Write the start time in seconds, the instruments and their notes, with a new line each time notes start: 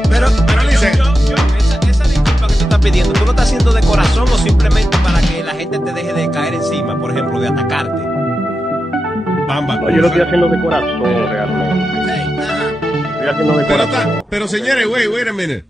Already playing: analog synth pad A3 A4 D5 E5
0.04 synth pluck D4, kick, closed hi-hat
0.15 closed hi-hat
0.27 analog synth bass A1, synth pluck A3, open hi-hat
0.38 analog synth bass A1, synth pluck E3, closed hi-hat
0.49 synth pluck D3, kick, clap, closed hi-hat
0.60 closed hi-hat
0.71 analog synth bass A1, open hi-hat
0.82 synth pluck A3, closed hi-hat
0.93 synth pluck A3, kick, closed hi-hat
1.04 synth pluck E3, closed hi-hat
1.15 analog synth bass A1, synth pluck D3, open hi-hat
1.27 synth pluck D4, closed hi-hat
1.38 synth pluck D4, kick, clap, closed hi-hat
1.49 closed hi-hat
1.60 analog synth bass A1, synth pluck E3, open hi-hat
1.71 closed hi-hat
1.82 analog synth pad E3 B3 D4 G4, synth pluck G3, kick, closed hi-hat
1.93 closed hi-hat
2.04 analog synth bass E1, synth pluck E3, open hi-hat
2.15 analog synth bass E1, synth pluck D3, closed hi-hat
2.27 synth pluck B2, kick, clap, closed hi-hat
2.38 closed hi-hat
2.49 analog synth bass E1, open hi-hat
2.60 synth pluck E3, closed hi-hat
2.71 synth pluck E3, kick, closed hi-hat
2.82 synth pluck D3, closed hi-hat
2.93 analog synth bass E1, synth pluck B2, open hi-hat
3.04 synth pluck G3, closed hi-hat
3.16 synth pluck G3, kick, clap, closed hi-hat
3.27 closed hi-hat
3.38 analog synth bass E1, synth pluck D3, open hi-hat
3.49 closed hi-hat
3.60 synth pluck G3, kick, closed hi-hat
3.71 closed hi-hat
3.82 analog synth bass E1, synth pluck E3, open hi-hat
3.93 analog synth bass E1, synth pluck D3, closed hi-hat
4.04 synth pluck B2, kick, clap, closed hi-hat
4.16 closed hi-hat
4.27 analog synth bass E1, clap, open hi-hat
4.38 synth pluck E3, closed hi-hat
4.49 synth pluck E3, kick, closed hi-hat
4.60 synth pluck D3, closed hi-hat
4.71 analog synth bass E1, synth pluck B2, open hi-hat
4.82 synth pluck G3, closed hi-hat
4.93 synth pluck G3, kick, snare, clap, closed hi-hat
5.04 snare, closed hi-hat
5.15 analog synth bass E1, synth pluck D3, open hi-hat
5.23 snare, closed hi-hat
5.38 analog synth pad G2 E3 B3 G4, synth pluck G3, supersaw synth D5
5.49 supersaw synth G4
5.60 synth pluck E3
5.71 synth pluck D3, supersaw synth G4
5.82 synth pluck B2, supersaw synth G4
5.93 supersaw synth D5
6.15 synth pluck E3
6.27 synth pluck E3
6.38 synth pluck D3
6.49 synth pluck B2
6.60 synth pluck G3
6.71 synth pluck G3
6.93 synth pluck D3
7.15 synth pluck G3, supersaw synth E5
7.27 supersaw synth G4
7.38 synth pluck E3
7.49 synth pluck D3, supersaw synth G4
7.60 synth pluck B2, supersaw synth G4
7.71 supersaw synth E5
7.93 synth pluck E3
8.04 synth pluck E3
8.15 synth pluck D3
8.27 synth pluck B2
8.38 synth pluck G3
8.49 synth pluck G3
8.71 synth pluck D3
8.93 analog synth pad D2 D3 A3 F#4, synth pluck D4, supersaw synth F#5
9.04 supersaw synth A4
9.15 synth pluck A3
9.26 synth pluck F#3, supersaw synth A4
9.38 synth pluck D3, supersaw synth A4
9.49 supersaw synth F#5
9.71 synth pluck A3
9.82 synth pluck A3
9.93 synth pluck F#3
10.04 synth pluck D3
10.16 synth pluck D4
10.27 synth pluck D4
10.49 synth pluck F#3
10.71 synth pluck D4, supersaw synth A5
10.82 supersaw synth D5
10.93 synth pluck A3
11.04 synth pluck F#3, supersaw synth D5
11.15 synth pluck D3, supersaw synth D5
11.27 supersaw synth F#5
11.49 synth pluck A3
11.60 synth pluck A3
11.71 synth pluck F#3
11.82 synth pluck A3
11.93 synth pluck A3
12.05 synth pluck F#3
12.16 synth pluck D3
12.27 synth pluck D3
12.38 synth pluck D4
12.49 analog synth pad A2 E3 D4 A4, synth pluck D4, supersaw synth E5
12.60 supersaw synth A4
12.71 synth pluck A3
12.82 synth pluck E3, supersaw synth A4
12.93 synth pluck D3, supersaw synth A4
13.05 supersaw synth E5
13.27 synth pluck A3
13.38 synth pluck A3
13.49 synth pluck E3
13.60 synth pluck D3
13.71 synth pluck D4
13.82 synth pluck D4
14.04 synth pluck E3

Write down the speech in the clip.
Pero, pero pero dice- John, John, John, esa, esa disculpa que tú estás pidiendo, ¿tú lo estás haciendo de corazón o simplemente para que la gente te deje de caer encima, por ejemplo, de atacarte? Bamba. No, yo lo estoy haciendo de corazón realmente. Sí, ajá. Lo estoy haciendo de Pero, corazón. está- pero señores, wait, wait a minute.